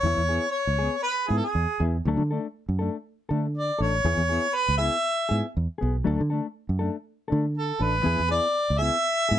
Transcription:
Already playing: C#5
0.03 E2 E3 B3 E4, muted clean electric guitar stroke
0.18 E2
0.29 B3 E4 G#4
0.51 C#5
0.67 C#2
0.79 B3 G#4
1.03 B4
1.27 G#2 B3 E4 G#4
1.37 A4
1.45 G#4
1.55 E2
1.80 E2 B3 E4 G#4
2.05 D2 F#3 A3 D4 A4
2.17 D3
2.31 A3 D4 A4
2.69 F#2
2.79 A3 D4 A4
3.29 D3 A3 D4 A4
3.57 D5
3.79 A1 A3 D4 A4 C#5
4.05 E2 E3 B3 E4 G#4
4.17 E2
4.29 B3 E4 G#4
4.55 B4
4.68 C#2
4.77 E4 G#4 E5
4.82 B3
5.29 G#2 B3 E4 G#4
5.57 E2
5.78 B3 G#4
5.82 B1
6.04 D2 F#3 A3 D4 A4
6.21 D3
6.30 A3 D4 A4
6.69 F#2
6.79 A3 D4 A4
7.28 A3 D4 A4
7.32 D3
7.58 A4
7.80 A1 A3 D4 A4 B4
8.03 E2 E3 B3 E4 G#4
8.20 E2
8.29 B3 E4 G#4 D5
8.70 C#2
8.78 E4 G#4 E5
8.82 B3
9.29 G#2 B3 E4 G#4

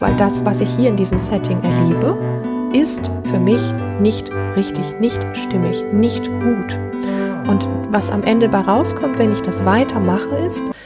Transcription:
Already playing: G4
0.06 B2 A3 B3 D4, frame drum
0.32 B2, frame drum
0.59 F#4, frame drum
0.85 D4, frame drum
1.12 frame drum
1.37 B2 F#4
1.64 B2 B3
1.91 B2 A4, frame drum
2.17 B2
2.44 B3, frame drum
2.71 F#4
2.98 F#2, frame drum
3.24 B2 B3, frame drum
3.51 A2 G4, frame drum
3.78 G2 G3 D4 A4 B4 F#5
4.31 G2 G4
4.57 D4
4.71 D3
5.10 G2 G4
5.36 B3
5.49 B2
5.62 A4
5.88 G2
6.15 B3
6.27 G2
6.41 G4
6.65 G2
6.92 B3
7.05 G3
7.18 G4
7.44 G2 F3 A3 C4 E4
7.96 G2 F4
8.22 C4
8.35 C3
8.74 G2 A4
9.00 C4
9.12 A2
9.27 A4
9.51 G2
9.78 C4
9.90 G2
10.04 A4
10.29 G2
10.56 C4
10.68 G3

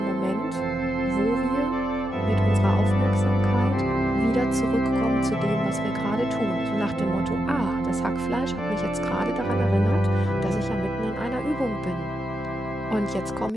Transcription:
Already playing: A1 A2 E3 C4 A4
0.52 F1 F2 F3 C4 A4 C5
1.72 D5
2.11 G1 G2 F3 B3 A4 E5
2.90 D5
3.71 C2 C3 E3 C4 G4 C5
4.92 D5
5.32 A1 A2 E3 C4 A4 E5
6.12 E5
6.93 F1 F2 F3 C4 A4
8.16 C5
8.57 F1 F2 F3 D4 A4 D5
9.40 G1 G2 F3 D4 G4 B4
10.25 C2 C3 E3 E4 G4 B4
11.11 C5

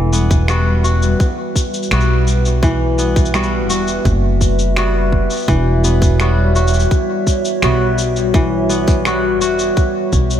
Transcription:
Already playing: E1 E3 G3 F#4 B4 E5
0.13 B3, cabasa
0.31 kick, cabasa
0.48 G3 B3 F#4, finger snap, cabasa
0.84 F#4, cabasa
1.02 cabasa
1.20 kick, cabasa
1.56 kick, cabasa
1.74 cabasa
1.83 cabasa
1.91 B1 G3 B3 F#4, finger snap, cabasa
2.00 cabasa
2.27 cabasa
2.45 cabasa
2.63 E3, kick, cabasa
2.98 B3, cabasa
3.16 kick, cabasa
3.25 cabasa
3.34 G3 B3 F#4, finger snap, cabasa
3.43 cabasa
3.69 E1 F#4, cabasa
3.88 cabasa
4.05 F#1, kick, cabasa
4.41 kick, cabasa
4.59 cabasa
4.76 G3 B3 F#4, finger snap, cabasa
5.12 kick
5.30 cabasa
5.33 cabasa
5.36 cabasa
5.39 cabasa
5.42 cabasa
5.45 E1 E3, kick, cabasa
5.49 C#5, cabasa
5.84 B3, cabasa
6.02 kick, cabasa
6.20 G3 B3 F#4, finger snap, cabasa
6.56 F#4, cabasa
6.67 cabasa
6.73 cabasa
6.79 cabasa
6.91 kick, cabasa
7.27 kick, cabasa
7.45 cabasa
7.62 B1 G3 B3 F#4, finger snap, cabasa
7.98 cabasa
8.16 cabasa
8.34 E3, kick, cabasa
8.70 B3, cabasa
8.88 kick, cabasa
9.05 G3 B3 F#4, finger snap, cabasa
9.41 E1 F#4, cabasa
9.59 cabasa
9.77 kick, cabasa
10.12 B1, kick, cabasa
10.30 cabasa

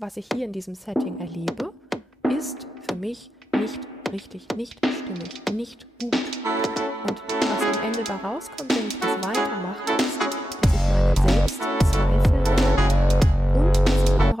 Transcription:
0.31 kick
0.84 closed hi-hat
0.96 snare
1.16 closed hi-hat
1.48 kick
1.60 kick, closed hi-hat
1.92 kick
2.13 closed hi-hat
2.25 snare, closed hi-hat
2.57 closed hi-hat
2.77 closed hi-hat
2.89 kick, closed hi-hat
3.42 closed hi-hat
3.53 snare
3.74 closed hi-hat
4.06 kick, closed hi-hat
4.18 closed hi-hat
4.50 kick
4.71 closed hi-hat
4.83 snare, closed hi-hat
5.16 closed hi-hat
5.21 closed hi-hat
5.25 closed hi-hat
5.31 closed hi-hat
5.35 closed hi-hat
5.47 kick, closed hi-hat
6.00 closed hi-hat
6.13 snare
6.33 closed hi-hat
6.44 A3 C#4 E4 F#4 A4
6.64 kick, closed hi-hat
6.76 A3 C#4 E4 F#4 A4, kick, closed hi-hat
7.08 kick
7.29 A3 C#4 E4 F#4 A4, closed hi-hat
7.42 snare, closed hi-hat
7.61 G#3 C#4 E4 F#4 G#4
7.73 closed hi-hat
7.94 closed hi-hat
8.06 closed hi-hat
8.58 closed hi-hat
8.70 snare
8.90 closed hi-hat
9.02 A3 C#4 E4 F#4 A4, closed hi-hat
9.23 closed hi-hat
9.34 G#3 C#4 E4 F#4 G#4, closed hi-hat
9.87 A3 C#4 E4 F#4 A4, closed hi-hat
9.99 snare, closed hi-hat
10.19 G#3 C#4 E4 F#4 G#4
10.32 closed hi-hat
10.52 closed hi-hat
10.63 F#1, kick, closed hi-hat, crash
11.16 F#1, closed hi-hat
11.28 snare
11.48 closed hi-hat
11.60 A3 C#4 E4 F#4 A4
11.80 F#1, kick, closed hi-hat
11.93 A3 C#4 E4 F#4 A4, closed hi-hat
12.25 kick
12.45 A3 C#4 E4 F#4 A4, closed hi-hat
12.58 snare, closed hi-hat
12.77 F#1 G#3 C#4 E4 F#4 G#4
12.90 closed hi-hat
13.10 closed hi-hat
13.22 F#1, kick, closed hi-hat
13.74 closed hi-hat
13.86 snare
14.06 closed hi-hat
14.19 F#1 A3 C#4 E4 F#4 A4

